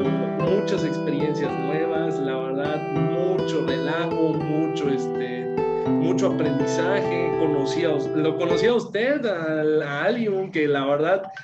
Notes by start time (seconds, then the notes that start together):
Already playing: G4
0.04 E3 G3 E4
0.39 C5
0.47 B4
0.77 B4
1.20 A4
1.44 F#4
1.49 G4
1.95 E4
2.65 G4
2.96 E3
3.38 B4
3.68 B4
4.11 A4
4.34 A4
4.40 G4
4.85 B3
5.14 G4
5.57 A4
5.85 C3
6.30 E4
6.45 B4
6.60 A4
7.04 G4
7.33 E4
7.76 E4
8.05 E4
8.50 A4